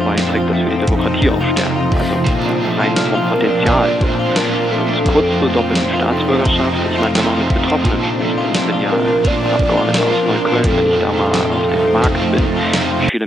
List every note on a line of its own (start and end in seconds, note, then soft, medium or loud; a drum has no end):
0.00 0.87 F2 medium
0.00 2.24 C3 medium
0.00 7.81 F3 medium
0.00 0.53 A3 medium
0.00 0.17 C4 medium
0.00 10.61 C4 medium
0.00 2.24 D#4 medium
0.00 0.35 F4 medium
0.18 0.69 C4 medium
0.18 snare medium
0.18 closed hi-hat medium
0.36 1.40 F4 medium
0.53 1.23 A3 soft
0.70 1.04 C4 medium
0.87 2.27 F2 medium
0.87 kick medium
0.87 closed hi-hat medium
1.06 1.57 C4 soft
1.22 1.92 A3 soft
1.22 kick medium
1.41 1.75 F4 medium
1.57 2.09 C4 soft
1.57 snare loud
1.57 closed hi-hat medium
1.76 2.80 F4 medium
1.92 2.62 A3 medium
1.92 kick medium
2.10 2.34 C4 medium
2.25 3.65 A#2 medium
2.25 5.03 A#2 medium
2.25 3.66 A#2 medium
2.25 3.65 F3 medium
2.25 5.03 D4 medium
2.25 kick medium
2.25 closed hi-hat medium
2.30 3.67 D4 medium
2.30 3.69 F4 medium
2.46 2.96 D4 medium
2.63 3.70 A3 soft
2.80 3.14 F4 medium
2.96 3.48 D4 medium
2.96 4.61 F6 soft
2.96 snare loud
2.96 closed hi-hat medium
3.15 4.19 F4 medium
3.32 3.69 A#4 medium
3.49 3.83 D4 medium
3.65 5.06 A#2 medium
3.65 4.35 F3 medium
3.65 5.08 A3 medium
3.65 4.37 D4 medium
3.65 4.04 D5 loud
3.65 kick medium
3.65 closed hi-hat medium
3.70 4.39 F4 medium
3.84 4.35 D4 soft
4.01 4.39 C5 medium
4.01 kick medium
4.19 4.54 F4 medium
4.35 5.07 F3 medium
4.35 4.88 D4 medium
4.35 5.07 D4 medium
4.35 4.73 A#4 loud
4.35 snare loud
4.35 closed hi-hat medium
4.39 5.10 F4 medium
4.54 5.58 F4 medium
4.71 5.40 A3 medium
4.71 5.41 A4 medium
4.89 5.13 D4 medium
5.04 6.45 F2 medium
5.04 7.82 C3 medium
5.04 6.45 C3 medium
5.04 6.43 D#3 medium
5.04 7.82 D#4 medium
5.04 kick medium
5.04 closed hi-hat medium
5.09 6.45 A3 medium
5.09 6.46 C4 medium
5.09 6.48 F4 medium
5.23 5.74 C4 medium
5.41 6.11 A3 medium
5.58 5.93 F4 medium
5.75 6.27 C4 medium
5.75 snare medium
5.75 closed hi-hat medium
5.93 6.98 F4 medium
6.11 6.80 A3 soft
6.28 6.62 C4 medium
6.44 7.85 F2 medium
6.44 7.12 D#3 medium
6.44 7.15 A3 medium
6.44 7.15 C4 medium
6.44 kick medium
6.44 closed hi-hat medium
6.48 7.18 F4 medium
6.64 7.15 C4 medium
6.81 7.49 A3 medium
6.98 7.32 F4 medium
7.14 7.84 D#3 medium
7.14 7.86 A3 medium
7.14 7.66 C4 medium
7.14 7.86 C4 medium
7.14 snare loud
7.14 closed hi-hat medium
7.18 7.90 F4 medium
7.33 8.37 F4 medium
7.50 8.20 A3 medium
7.50 kick medium
7.67 7.92 C4 medium
7.83 9.24 A#2 medium
7.83 10.61 A#2 medium
7.83 9.24 A#2 medium
7.83 10.61 F3 medium
7.83 9.23 F3 medium
7.83 10.61 D4 medium
7.83 kick medium
7.83 closed hi-hat medium
7.88 9.25 D4 medium
7.88 9.27 F4 medium
8.03 8.54 D4 medium
8.21 9.28 A3 medium
8.38 8.72 F4 medium
8.54 9.06 D4 medium
8.54 snare loud
8.54 closed hi-hat medium
8.72 9.77 F4 medium
8.92 9.28 A#4 medium
9.08 9.41 D4 medium
9.23 10.64 A#2 medium
9.23 9.93 F3 medium
9.23 10.66 A3 medium
9.23 9.95 D4 medium
9.23 9.96 D5 loud
9.23 kick medium
9.23 closed hi-hat medium
9.27 9.97 F4 medium
9.42 9.94 D4 soft
9.59 kick medium
9.77 10.12 F4 medium
9.93 10.65 F3 medium
9.93 10.46 D4 medium
9.93 10.65 D4 medium
9.93 snare loud
9.93 closed hi-hat medium
9.97 10.68 F4 medium
9.97 10.68 A#4 loud
10.12 11.17 F4 medium
10.47 10.71 D4 medium
10.62 12.03 F2 medium
10.62 13.09 C3 medium
10.62 12.03 C3 medium
10.62 12.01 D#3 medium
10.62 13.09 F3 medium
10.62 13.09 A3 medium
10.62 13.09 D#4 medium
10.62 kick medium
10.62 closed hi-hat medium
10.66 12.04 A3 medium
10.66 12.04 C4 medium
10.66 12.06 F4 medium
10.66 13.09 A4 medium
10.82 11.33 C4 soft
10.99 11.69 A3 medium
11.17 11.52 F4 medium
11.34 11.86 C4 soft
11.34 snare medium
11.34 closed hi-hat medium
11.52 12.56 F4 medium
11.69 12.39 A3 medium
11.87 12.21 C4 medium
12.02 13.09 F2 medium
12.02 12.71 D#3 medium
12.02 12.73 A3 medium
12.02 12.74 C4 medium
12.02 kick medium
12.02 closed hi-hat medium
12.07 12.75 F4 medium
12.22 12.72 C4 medium
12.38 13.08 A3 medium
12.38 kick medium
12.56 12.91 F4 medium
12.72 13.09 D#3 medium
12.72 13.09 A3 medium
12.72 13.09 C4 medium
12.72 snare loud
12.72 closed hi-hat medium
12.77 13.09 F4 medium
12.91 13.09 F4 medium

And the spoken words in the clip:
beiträgt, dass wir die Demokratie auch stärken. Also ähm, rein vom Potenzial her. Und kurz zur doppelten Staatsbürgerschaft. Ich meine, wenn man mit Betroffenen spricht, ich bin ja äh, Abgeordneter aus Neukölln, wenn ich da mal auf dem Markt bin, wie viele